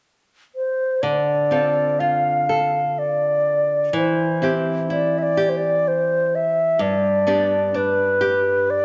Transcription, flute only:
0.55 C5
1.02 D5
2.00 F5
2.99 D5
3.97 C5
4.91 D5
5.18 E5
5.23 D5
5.49 C5
5.57 D5
5.88 C5
6.35 E5
6.81 D5
7.76 B4
8.70 D5

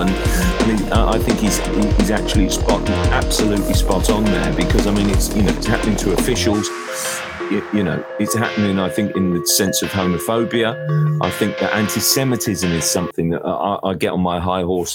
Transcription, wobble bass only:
0.08 G#1
0.95 F1
2.34 D#1
3.22 D#1
3.39 F1
3.74 F1
5.14 D#1
5.66 F1
5.83 D#1
6.36 F2

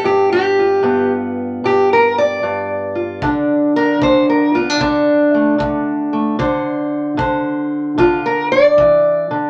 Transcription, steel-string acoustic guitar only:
Already playing: B3
0.04 G2 G4
0.32 G4
0.59 F4
0.83 G2 B3
1.64 G2 G4
1.93 A#4
2.18 D5
2.43 G2
2.95 F4
3.23 D3 D4
3.76 D4 A#4
4.02 D3 C5
4.29 A#4
4.55 B3 F4
4.70 D4
4.80 D3 D4
5.34 A3
5.58 D3
6.13 A3
6.39 D3 C5
7.17 D3 C5
7.98 D3 F4
8.26 A#4
8.52 D5
8.80 E3
9.31 D3

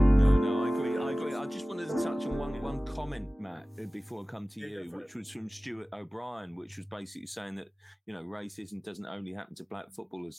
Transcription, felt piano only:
Already playing: A3 C4 D4 F4
1.89 A3 C4
1.94 D4 F4
2.26 A3 C4
2.31 D4 G4
2.63 A#3 C4
2.68 D#4 G4
4.86 A#3 C4
4.91 D#4 G4
5.23 A#3 C4
5.28 D#4 G4

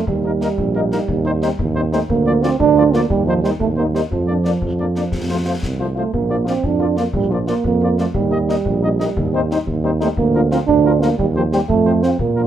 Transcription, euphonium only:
0.07 G3
1.93 A3
2.10 A#3
2.42 C4
2.60 D4
2.93 A#3
3.09 G3
3.26 F3
3.42 G3
3.59 A3
3.77 A#3
3.93 G3
4.11 F3
5.97 A3
6.13 A#3
6.48 C4
6.65 D4
6.99 A#3
7.15 G3
7.32 F3
7.48 A#3
7.66 A#3
7.99 A3
8.15 G3
10.00 A3
10.18 A#3
10.51 C4
10.67 D4
11.00 A#3
11.17 G3
11.36 F3
11.53 G3
11.69 A3
12.03 C4
12.20 A#3

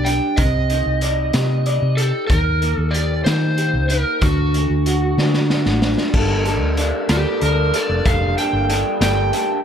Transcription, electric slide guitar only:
0.05 G5
0.36 D#5
1.97 A4
2.27 A#4
2.75 A4
2.91 D5
3.24 C5
3.89 A#4
4.21 F#4
7.11 G4
7.43 A#4
7.75 D5
8.06 F5
8.38 G5
9.02 G5

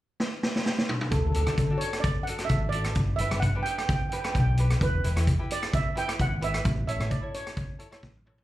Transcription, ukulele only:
1.35 D4 F#4 A4
1.47 D4 F#4 A4
1.70 D4 F#4 A4
2.27 D4 F#4 A4
2.39 D4 F#4 A4
2.73 D4 F#4 A4
3.19 D4 G4 B4
3.31 D4 G4 B4
3.55 D4 G4 B4
4.12 D4 G4 B4
4.24 D4 G4 B4
4.58 D4 G4 B4
5.04 E4 G4 B4
5.16 E4 G4 B4
5.39 E4 G4 B4
5.95 E4 G4 B4
6.08 E4 G4 B4
6.41 E4 G4 B4
6.87 E4 A4 C#5
6.99 E4 A4 C#5
7.21 E4 A4 C#5
7.79 E4 A4 C#5
7.91 E4 A4 C#5
8.25 E4 A4 C#5

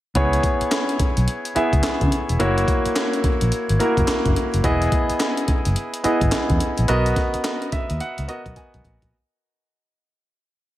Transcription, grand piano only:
0.15 B3 E4 G#4 C#5
1.55 B3 E4 G#4 E5
2.39 A#3 E4 F#4 C#5
3.79 A#3 E4 F#4 A#4
4.64 B3 E4 G#4 D#5
6.04 B3 E4 G#4 D#5
6.88 B3 F#4 A#4 D#5
7.73 E5
8.01 F#5
8.28 B3 F#4 A#4 D#5
8.57 G#5

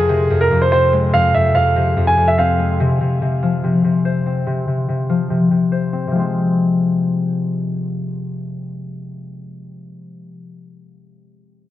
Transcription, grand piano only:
Already playing: G#4
0.41 A#4
0.62 C5
0.72 C5
1.14 F5
1.34 E5
1.55 F5
2.07 G#5
2.28 E5
2.38 F5

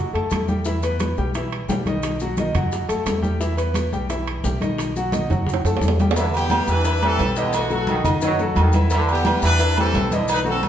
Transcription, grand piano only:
0.13 A3 A4 A5
0.48 G3 G4 G5
0.65 E3 E4 E5
0.83 B3 B4 B5
1.18 G3 G4 G5
1.35 E3 E4 E5
1.69 G3 G4 G5
1.86 D#3 D#4 D#5
2.21 F#3 F#4 F#5
2.38 D#3 D#4 D#5
2.55 F#3 F#4 F#5
2.89 A3 A4 A5
3.22 G3 G4 G5
3.40 E3 E4 E5
3.57 B3 B4 B5
3.93 G3 G4 G5
4.09 E3 E4 E5
4.44 G3 G4 G5
4.61 D#3 D#4 D#5
4.97 F#3 F#4 F#5
5.13 D#3 D#4 D#5
5.30 F#3 F#4 F#5
5.66 A3 A4 A5
6.01 G3 G4 G5
6.17 E3 E4 E5
6.50 G3 G4 B4
6.85 E3 E4 E5
7.02 G3 G4 B4
7.37 E3 E4 D#5
7.70 F#3 F#4 A4
8.04 D#3 D#4 D#5
8.22 D#3 D#4 D#5
8.40 F#3 F#4 A4
8.74 E3 E4 E5
8.91 E3 E4 E5
9.26 G3 G4 B4
9.59 E3 E4 E5
9.77 G3 G4 B4
10.12 E3 E4 D#5
10.45 F#3 F#4 A4

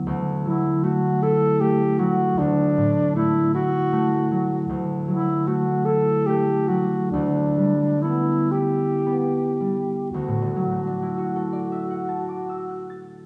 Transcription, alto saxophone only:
0.44 E4
0.84 F#4
1.23 A4
1.61 G4
1.99 F#4
2.38 D4
3.16 E4
3.55 F#4
5.08 E4
5.47 F#4
5.85 A4
6.26 G4
6.68 F#4
7.11 D4
8.02 E4
8.52 G4
10.11 F#4

